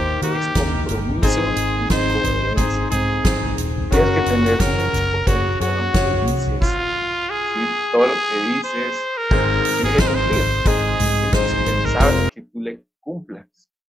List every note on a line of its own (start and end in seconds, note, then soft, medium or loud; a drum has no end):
0.00 0.16 D#2 medium
0.00 1.25 A#2 medium
0.00 0.21 A#3 medium
0.00 0.22 D#4 medium
0.00 0.22 G4 medium
0.00 0.23 G4 medium
0.00 0.23 A#4 medium
0.00 0.15 C5 medium
0.21 0.49 D#3 medium
0.21 0.48 A#3 medium
0.21 0.48 D#4 medium
0.21 0.49 G4 medium
0.21 0.86 G4 medium
0.21 0.49 A#4 medium
0.21 closed hi-hat medium
0.55 0.83 D#2 medium
0.55 1.08 A#3 medium
0.55 1.09 D#4 medium
0.55 1.09 G4 medium
0.55 1.09 A#4 medium
0.55 kick medium
0.55 snare medium
0.55 closed hi-hat medium
0.75 floor tom medium
0.89 1.17 G1 medium
0.89 closed hi-hat medium
1.08 floor tom medium
1.22 1.51 G#1 medium
1.22 2.20 G#2 medium
1.22 2.20 D#3 medium
1.22 1.76 C4 medium
1.22 1.76 D#4 medium
1.22 1.76 G#4 medium
1.22 1.87 G#4 medium
1.22 1.77 C5 loud
1.22 kick loud
1.22 closed hi-hat medium
1.56 1.84 G#1 medium
1.56 closed hi-hat medium
1.90 2.18 G#1 medium
1.90 2.43 C4 medium
1.90 2.44 D#4 medium
1.90 2.44 G#4 medium
1.90 2.54 C5 medium
1.90 2.44 D#5 medium
1.90 kick medium
1.90 snare medium
1.90 closed hi-hat medium
2.09 closed hi-hat soft
2.24 2.51 G#1 medium
2.24 closed hi-hat medium
2.24 floor tom soft
2.56 2.85 G#1 medium
2.56 2.84 C4 medium
2.56 2.84 D#4 medium
2.56 2.88 G#4 medium
2.56 2.85 G#4 medium
2.56 2.85 C5 medium
2.56 kick medium
2.56 closed hi-hat medium
2.90 3.19 G#2 medium
2.90 3.17 C4 medium
2.90 3.18 D#4 medium
2.90 3.54 G#4 medium
2.90 3.18 G#4 medium
2.90 3.18 C5 medium
2.90 closed hi-hat medium
2.90 floor tom medium
3.23 3.53 G#1 medium
3.23 3.77 C4 medium
3.23 3.78 D#4 medium
3.23 3.78 G#4 medium
3.23 3.78 C5 medium
3.23 kick loud
3.23 snare medium
3.23 closed hi-hat medium
3.43 floor tom medium
3.58 3.86 D#1 medium
3.58 closed hi-hat medium
3.78 floor tom soft
3.91 4.20 F#1 loud
3.91 4.89 C#3 medium
3.91 4.45 C#4 medium
3.91 4.45 F#4 medium
3.91 4.62 F#4 medium
3.91 4.45 G#4 medium
3.91 4.46 A#4 medium
3.91 kick loud
3.91 closed hi-hat medium
4.26 4.54 F#1 loud
4.26 closed hi-hat medium
4.46 closed hi-hat soft
4.59 4.87 F#1 medium
4.59 5.12 C#4 medium
4.59 5.13 F#4 medium
4.59 5.13 G#4 medium
4.59 5.27 A#4 medium
4.59 5.13 C#5 medium
4.59 kick medium
4.59 snare medium
4.59 closed hi-hat medium
4.79 closed hi-hat soft
4.93 5.21 F#1 medium
4.93 closed hi-hat medium
4.93 floor tom medium
5.26 5.55 F#1 medium
5.26 5.53 C#4 medium
5.26 5.54 F#4 medium
5.26 5.59 F#4 medium
5.26 5.54 G#4 medium
5.26 5.54 C#5 medium
5.26 kick loud
5.26 closed hi-hat medium
5.60 5.88 F#2 medium
5.60 5.87 C#4 medium
5.60 5.87 F#4 medium
5.60 6.25 F#4 medium
5.60 5.87 G#4 medium
5.60 5.88 C#5 medium
5.60 closed hi-hat medium
5.94 6.27 F#1 medium
5.94 6.47 C#4 medium
5.94 6.48 F#4 medium
5.94 6.48 G#4 medium
5.94 6.48 C#5 medium
5.94 kick loud
5.94 snare loud
5.94 closed hi-hat medium
6.13 floor tom medium
6.27 6.55 C2 medium
6.27 closed hi-hat medium
6.47 floor tom medium
6.62 7.32 F4 medium
6.62 kick loud
6.62 crash medium
7.30 7.97 G#4 loud
7.98 8.60 G#4 medium
8.64 9.19 C5 medium
9.17 9.83 A#4 medium
9.31 9.59 G#1 loud
9.31 10.28 G#2 medium
9.31 10.28 D#3 medium
9.31 9.84 G#3 medium
9.31 9.84 C4 medium
9.31 9.85 D#4 medium
9.31 9.85 G#4 medium
9.31 9.85 C5 medium
9.31 kick loud
9.31 crash loud
9.65 hi-hat pedal medium
9.65 open hi-hat medium
9.83 9.95 G#1 medium
9.83 10.01 G#4 medium
9.98 10.51 G#3 medium
9.98 10.51 C4 medium
9.98 10.52 D#4 medium
9.98 10.52 G#4 medium
9.98 10.09 C5 medium
9.98 10.52 C5 medium
9.98 kick loud
9.98 snare loud
9.98 hi-hat pedal medium
9.98 open hi-hat medium
10.08 10.16 A#4 medium
10.15 10.69 C5 medium
10.31 10.59 G#1 loud
10.31 floor tom medium
10.31 hi-hat pedal medium
10.31 open hi-hat medium
10.65 10.93 G#1 medium
10.65 11.18 G#3 medium
10.65 11.19 C4 medium
10.65 11.19 D#4 medium
10.65 11.19 G#4 medium
10.65 11.36 G#4 medium
10.65 11.19 D#5 medium
10.65 kick loud
10.65 hi-hat pedal medium
10.65 open hi-hat medium
10.99 11.27 G#2 medium
10.99 floor tom medium
10.99 hi-hat pedal medium
10.99 open hi-hat medium
11.32 11.61 G#1 loud
11.32 11.86 G#3 medium
11.32 11.86 C4 medium
11.32 11.86 D#4 medium
11.32 11.87 G#4 medium
11.32 11.87 C5 medium
11.32 kick loud
11.32 snare loud
11.32 hi-hat pedal medium
11.32 open hi-hat medium
11.51 floor tom medium
11.66 11.94 G#1 medium
11.66 hi-hat pedal medium
11.66 open hi-hat medium
11.85 12.29 A#4 medium
11.85 floor tom medium
12.00 12.28 F1 loud
12.00 12.29 C3 medium
12.00 12.29 G#3 medium
12.00 12.29 C4 medium
12.00 12.29 F4 medium
12.00 12.29 G#4 medium
12.00 12.29 C5 medium
12.00 kick loud
12.00 hi-hat pedal medium
12.00 open hi-hat loud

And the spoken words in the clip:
es compromiso y coherencia. Tienes que tener mucho compromiso con lo que dices, ¿sí? Todo lo que dices se tiene que cumplir. Es indispensable que tú le cumplas